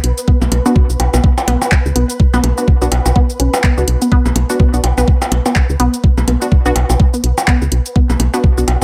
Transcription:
Already playing: synth texture B4
0.04 fm bass B1, closed hi-hat
0.18 closed hi-hat, shaker
0.28 synth arpeggio sound B3, kick
0.42 fm bass B1, percussion blips, shaker
0.52 fm bass B1, closed hi-hat, percussion blips
0.66 synth stab B3 D4 F#4, synth arpeggio sound B3, shaker
0.76 kick
0.90 fm bass B1, shaker
1.00 fm bass B1, closed hi-hat, percussion blips
1.14 fm bass B1, synth arpeggio sound B3, percussion blips, shaker
1.24 kick
1.38 percussion blips, shaker
1.48 fm bass B1, synth arpeggio sound B3, closed hi-hat, percussion blips
1.62 percussion blips, shaker
1.72 kick, clap
1.86 fm bass C#2, shaker
1.96 fm bass B1, synth arpeggio sound B3, closed hi-hat
2.10 closed hi-hat, shaker
2.20 kick
2.34 fm bass B1, synth arpeggio sound B3, percussion blips, shaker
2.44 fm bass B1, closed hi-hat, percussion blips
2.58 synth stab B3 D4 F#4, shaker
2.68 kick
2.82 fm bass B1, synth stab B3 D4 F#4, synth arpeggio sound B3, shaker
2.92 fm bass B1, closed hi-hat, percussion blips
3.06 fm bass B1, percussion blips, shaker
3.16 synth arpeggio sound B3, kick
3.30 shaker
3.40 fm bass B1, synth arpeggio sound C#4, closed hi-hat
3.54 percussion blips, shaker
3.64 synth arpeggio sound B3, kick, clap
3.78 fm bass C#2, synth stab B3 D4 F#4, shaker
3.88 fm bass B1, closed hi-hat
4.02 synth arpeggio sound B3, closed hi-hat, shaker
4.12 synth arpeggio sound B3, kick
4.26 fm bass B1, percussion blips, shaker
4.36 fm bass B1, closed hi-hat, percussion blips
4.50 synth stab B3 D4 F#4, shaker
4.60 synth arpeggio sound B3, kick
4.74 fm bass B1, synth stab B3 D4 F#4, shaker
4.84 fm bass B1, closed hi-hat, percussion blips
4.98 fm bass B1, synth arpeggio sound B3, percussion blips, shaker
5.08 kick
5.22 percussion blips, shaker
5.32 fm bass B1, closed hi-hat, percussion blips
5.46 synth arpeggio sound B3, percussion blips, shaker
5.56 kick, clap
5.70 fm bass C#2, shaker
5.80 fm bass B1, synth arpeggio sound B3, closed hi-hat
5.94 closed hi-hat, shaker
6.04 kick
6.18 fm bass B1, percussion blips, shaker
6.28 fm bass B1, synth arpeggio sound B3, closed hi-hat, percussion blips
6.42 synth stab B3 D4 F#4, shaker
6.52 kick
6.66 fm bass B1, synth arpeggio sound B3, synth stab B3 D4 F#4, shaker
6.76 fm bass B1, closed hi-hat, percussion blips
6.90 fm bass B1, percussion blips, shaker
7.00 kick
7.14 synth arpeggio sound B3, shaker
7.24 fm bass B1, closed hi-hat
7.38 percussion blips, shaker
7.48 synth arpeggio sound B3, kick, clap
7.62 fm bass C#2, shaker
7.72 fm bass B1, closed hi-hat
7.86 closed hi-hat, shaker
7.96 synth arpeggio sound B3, kick
8.10 fm bass B1, percussion blips, shaker
8.20 fm bass B1, closed hi-hat, percussion blips
8.34 synth arpeggio sound B3, synth stab B3 D4 F#4, shaker
8.44 kick
8.58 fm bass B1, synth stab B3 D4 F#4, shaker
8.68 fm bass B1, closed hi-hat, percussion blips

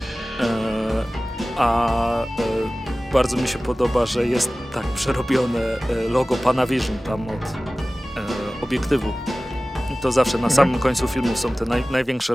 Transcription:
Already playing: fingered electric bass D1, steel-string acoustic guitar D2
0.16 fingered electric bass D1, steel-string acoustic guitar A2, lead electric guitar C#5
0.41 fingered electric bass D1, steel-string acoustic guitar A2, snare, open hi-hat
0.65 fingered electric bass D1, steel-string acoustic guitar D3, lead electric guitar D5
0.89 fingered electric bass A1, steel-string acoustic guitar A3, kick, open hi-hat
1.13 fingered electric bass D1, steel-string acoustic guitar F4, lead electric guitar A#4, kick
1.38 fingered electric bass D1, steel-string acoustic guitar A3, lead electric guitar A4, snare, open hi-hat
1.63 fingered electric bass C#2, steel-string acoustic guitar F4, lead electric guitar A4, kick
1.88 fingered electric bass F#1, steel-string acoustic guitar F#2, kick, open hi-hat
2.14 fingered electric bass F#1, steel-string acoustic guitar C#3
2.37 fingered electric bass F#1, steel-string acoustic guitar F#3, snare, open hi-hat
2.63 fingered electric bass F#1, steel-string acoustic guitar A3
2.86 fingered electric bass C#2, steel-string acoustic guitar C#4, lead electric guitar G4, kick, open hi-hat
3.11 fingered electric bass F#1, steel-string acoustic guitar F#4, kick
3.35 fingered electric bass F#1, steel-string acoustic guitar C#4, snare, open hi-hat
3.60 fingered electric bass C2, steel-string acoustic guitar F#4, kick
3.85 fingered electric bass C#2, steel-string acoustic guitar C#3, lead electric guitar C#5, kick, open hi-hat
4.09 fingered electric bass C#2, steel-string acoustic guitar G#3, lead electric guitar E5
4.34 fingered electric bass C#2, steel-string acoustic guitar G#3, snare, open hi-hat
4.57 fingered electric bass C#2, steel-string acoustic guitar C#4, lead electric guitar D5
4.82 fingered electric bass G#1, steel-string acoustic guitar F4, lead electric guitar C#5, kick, open hi-hat
5.08 fingered electric bass C#2, steel-string acoustic guitar G#4, kick
5.31 fingered electric bass C#2, steel-string acoustic guitar F4, lead electric guitar C#5, snare, open hi-hat
5.54 fingered electric bass A#1, steel-string acoustic guitar G#4, lead electric guitar F5, kick
5.80 fingered electric bass A1, steel-string acoustic guitar A2, lead electric guitar E5, kick, open hi-hat
6.06 fingered electric bass A1, steel-string acoustic guitar E3
6.30 fingered electric bass A1, steel-string acoustic guitar A3, snare, open hi-hat
6.56 fingered electric bass A1, steel-string acoustic guitar C#4
6.80 fingered electric bass E1, steel-string acoustic guitar E4, kick, snare
7.05 fingered electric bass A1, steel-string acoustic guitar A4, high tom
7.29 fingered electric bass A1, steel-string acoustic guitar E4, mid tom
7.41 mid tom
7.54 fingered electric bass E1, steel-string acoustic guitar A4, floor tom
7.66 floor tom
7.78 fingered electric bass D1, steel-string acoustic guitar D2, lead electric guitar D5, kick, open hi-hat
8.03 fingered electric bass D1, steel-string acoustic guitar A2, lead electric guitar C#5
8.27 fingered electric bass D1, steel-string acoustic guitar A2, snare, open hi-hat
8.53 fingered electric bass D1, steel-string acoustic guitar D3, lead electric guitar D5
8.76 fingered electric bass A1, steel-string acoustic guitar A3, kick, open hi-hat
9.01 fingered electric bass D1, steel-string acoustic guitar F4, lead electric guitar A#4, kick
9.26 fingered electric bass D1, steel-string acoustic guitar A3, lead electric guitar A4, snare, open hi-hat
9.51 fingered electric bass C#2, steel-string acoustic guitar F4, lead electric guitar A4, kick
9.75 fingered electric bass F#1, steel-string acoustic guitar F#2, kick, open hi-hat
10.01 fingered electric bass F#1, steel-string acoustic guitar C#3
10.25 fingered electric bass F#1, steel-string acoustic guitar F#3, snare, open hi-hat
10.49 fingered electric bass F#1, steel-string acoustic guitar A3
10.74 fingered electric bass C#2, steel-string acoustic guitar C#4, kick, open hi-hat
10.98 fingered electric bass F#1, steel-string acoustic guitar F#4, kick
11.23 fingered electric bass F#1, steel-string acoustic guitar C#4, snare, open hi-hat
11.47 fingered electric bass E1, steel-string acoustic guitar F#4, kick
11.72 fingered electric bass C#2, steel-string acoustic guitar C#3, lead electric guitar C#5, kick, open hi-hat

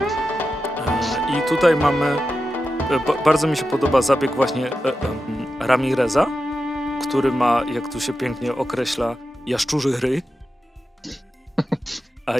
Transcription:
Already playing: shamisen D3 A3, horsehead fiddle A4
0.17 shamisen D3 A3
0.29 shamisen D3 A3, frame drum
0.40 shamisen D3 A3, frame drum
0.64 shamisen D3 A3
0.75 shamisen D3 A3, frame drum
0.87 shamisen E3 B3, horsehead fiddle A4, frame drum
1.11 shamisen E3 B3, horsehead fiddle A4
1.22 shamisen E3 B3, frame drum
1.32 shamisen E3 B3, horsehead fiddle B4, frame drum
1.58 shamisen E3 B3
1.70 shamisen E3 B3
1.80 shamisen E3 B3, horsehead fiddle B4, frame drum
2.05 shamisen E3 B3
2.18 shamisen E3 B3, horsehead fiddle A4, frame drum
2.29 shamisen E3 B3, horsehead fiddle F#4, frame drum
2.54 shamisen E3 B3, horsehead fiddle E4
2.66 shamisen E3 B3, frame drum
2.80 shamisen A3 E4, horsehead fiddle A4, frame drum
3.05 shamisen A3 E4, horsehead fiddle F#4
3.15 shamisen A3 E4, horsehead fiddle A4, frame drum
3.25 horsehead fiddle F#4
3.31 shamisen A3 E4, horsehead fiddle A4, frame drum
3.43 horsehead fiddle F#4
3.58 shamisen A3 E4
3.72 shamisen A3 E4, horsehead fiddle E4
3.85 shamisen D3 A3, horsehead fiddle D4, frame drum
4.14 shamisen D3 A3
4.27 shamisen D3 A3, frame drum
4.42 shamisen D3 A3, frame drum
4.72 shamisen D3 A3
4.87 shamisen D3 A3, frame drum
5.01 shamisen D3 A3, horsehead fiddle D4, frame drum

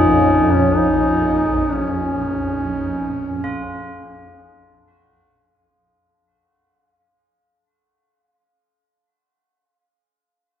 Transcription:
Already playing: synth drone A#1 F2, ambient pad C#4 F4 A#4 C#5, duduk D#4, tubular bells G#4
0.53 duduk C#4
0.77 duduk D#4
1.72 duduk C#4
3.44 tubular bells F4

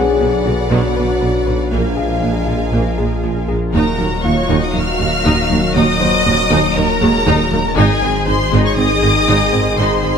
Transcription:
Already playing: detuned saw bass B1, trombone section D3 F#3, analog synth pad F#3 D4 F#4 B4, felt piano F#4 F#5, french horn section G#4, synth arpeggio sound B4, violin section D5 F#5
0.21 double bass section B1, tuba B1, cello section B2, viola section D3, synth arpeggio sound D4
0.46 double bass section B1, tuba B1, cello section B2, viola section D3, synth arpeggio sound F#4
0.71 tuba B1, double bass section B1, cello section B2, viola section F#3, synth arpeggio sound B3, french horn section F#4
0.96 tuba B1, double bass section B1, cello section B2, viola section D3, synth arpeggio sound B4
1.21 double bass section B1, tuba B1, cello section B2, viola section D3, synth arpeggio sound B4
1.47 double bass section B1, tuba B1, cello section B2, viola section D3, synth arpeggio sound B4
1.72 detuned saw bass A#1, double bass section A#1, tuba A#1, cello section A#2, trombone section F3 G#3, analog synth pad F3 F4 G#4 A#4, synth arpeggio sound A#3, viola section A#3, french horn section D4, violin section F5 G#5
1.97 double bass section A#1, tuba A#1, cello section A#2, viola section G#3, synth arpeggio sound G#4, felt piano F5
2.22 double bass section A#1, tuba A#1, cello section A#2, viola section F3, synth arpeggio sound D4
2.47 double bass section A#1, tuba A#1, cello section A#2, viola section G#3, synth arpeggio sound F4
2.72 double bass section A#1, tuba A#1, cello section A#2, viola section A#3, synth arpeggio sound A#3
2.98 double bass section A#1, tuba A#1, cello section A#2, viola section G#3, synth arpeggio sound G#4
3.23 double bass section A#1, tuba A#1, cello section A#2, viola section F3, synth arpeggio sound G#4
3.48 tuba A#1, double bass section A#1, cello section A#2, viola section G#3, synth arpeggio sound G#4
3.73 detuned saw bass D#1, cello section D#2, tuba D#2, double bass section D#2, synth arpeggio sound D#3, trombone section D#3 F#3, analog synth pad F#3 D#4 A#4, french horn section A#3 D#4, viola section D#4 F#4, violin section A#4 A#5
3.98 cello section D#2, tuba D#2, double bass section D#2, synth arpeggio sound F#3, viola section A#3
4.23 tuba D#2, double bass section D#2, cello section D#2, viola section F#3, synth arpeggio sound A#3, felt piano F4 F5, violin section C#5 C#6
4.49 double bass section D#2, tuba D#2, cello section D#2, synth arpeggio sound D#3, viola section D#4
4.62 violin section D#5 D#6
4.74 tuba D#2, cello section D#2, double bass section D#2, synth arpeggio sound F#3, viola section A#3, violin section F5 F6
4.99 cello section D#2, tuba D#2, double bass section D#2, viola section F#3, synth arpeggio sound A#3
5.24 tuba D#2, cello section D#2, double bass section D#2, synth arpeggio sound D#3, viola section D#4
5.50 tuba D#2, cello section D#2, double bass section D#2, synth arpeggio sound F#3, viola section A#3
5.74 tuba D#2, double bass section D#2, cello section D#2, synth arpeggio sound D#3, viola section D#4, violin section D#5 D#6
6.00 tuba D#2, double bass section D#2, cello section D#2, synth arpeggio sound F#3, viola section A#3, felt piano C5
6.25 tuba D#2, double bass section D#2, cello section D#2, viola section F#3, synth arpeggio sound A#3
6.50 tuba D#2, double bass section D#2, cello section D#2, synth arpeggio sound D#3, viola section D#4
6.76 tuba D#2, double bass section D#2, cello section D#2, synth arpeggio sound F#3, viola section A#3, violin section A#4 A#5
7.01 tuba D#2, double bass section D#2, cello section D#2, viola section F#3, felt piano G#3 G#4, synth arpeggio sound A#3
7.26 tuba D#2, double bass section D#2, cello section D#2, synth arpeggio sound D#3, viola section D#4
7.51 tuba D#2, cello section D#2, double bass section D#2, synth arpeggio sound F#3, viola section A#3
7.76 tuba G#1, double bass section G#1, detuned saw bass G#1, cello section G#2, trombone section D#3 G#3, analog synth pad D#3 D#4 G#4 C5, synth arpeggio sound G#3, french horn section C4 D#4, viola section D#4 G#4, violin section G#4 G#5
8.02 double bass section G#1, tuba G#1, cello section G#2, synth arpeggio sound C4, viola section C4
8.27 tuba G#1, double bass section G#1, cello section G#2, viola section G#3, synth arpeggio sound D#4, violin section C5 C6
8.52 tuba G#1, double bass section G#1, cello section G#2, synth arpeggio sound G#3, viola section D#4
8.64 violin section C#5 C#6
8.76 tuba G#1, double bass section G#1, cello section G#2, viola section C4, synth arpeggio sound C4, violin section D#5 D#6
9.03 tuba G#1, double bass section G#1, cello section G#2, viola section G#3, synth arpeggio sound D#4, felt piano A#4
9.28 tuba G#1, double bass section G#1, cello section G#2, synth arpeggio sound G#3, viola section D#4
9.53 tuba G#1, double bass section G#1, cello section G#2, synth arpeggio sound C4, viola section C4
9.78 tuba G#1, double bass section G#1, cello section G#2, synth arpeggio sound G#3, viola section D#4, violin section C5 C6
10.04 tuba G#1, double bass section G#1, cello section G#2, synth arpeggio sound C4, viola section C4

